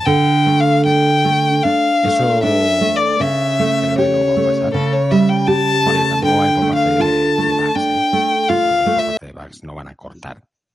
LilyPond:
<<
  \new Staff \with { instrumentName = "Violin" } { \time 4/4 \key d \minor \tempo 4 = 78 \tuplet 3/2 { g''4 f''8 } g''4 f''4 \tuplet 3/2 { e''4 d''8 } | e''4 cis''4 a'16 cis''16 e''16 g''16 a''4 | \tuplet 3/2 { g''4 f''8 } a''4 g''4 \tuplet 3/2 { f''4 e''8 } | }
  \new Staff \with { instrumentName = "Nylon-string guitar" } { \time 4/4 \key d \minor d8 a8 d'8 a8 d'8 a8 d'8 a8 | cis8 a8 g'8 a8 cis8 g8 g'8 a8 | d8 a8 f'8 a8 d'8 a8 f'8 a8 | }
>>